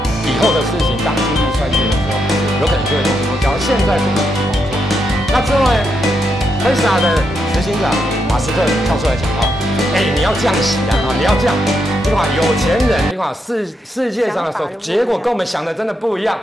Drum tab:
CC |x---------|----------|----------|----------|
RD |-xxxxxxxxx|xxxxxxxxxx|xxxxxxxxxx|xxxxxxxxxx|
SD |-oo--oo---|--o---o-o-|-ooo--oo-o|--oo--oo-o|
BD |o---o--ooo|o---o---o-|o---o--ooo|o---o---o-|

CC |x---------|----------|----------|
RD |-xxxxxxxxx|xxxxxxxxxx|xxxxxxxxxx|
SD |--oo--o-oo|--o---oo--|-ooo--oo-o|
BD |o---o--ooo|o---o---o-|o---o--ooo|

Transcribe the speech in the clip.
以后的事情，当经济衰退的时候，有可能就会通缩。假如现在不可能是通缩，那之后呢，Tesla 的执行长马斯克跳出来讲话，哎，你要降息啊， 你要降。你看有钱人，你看世世界上的时候，结果跟我们想的真的不一样。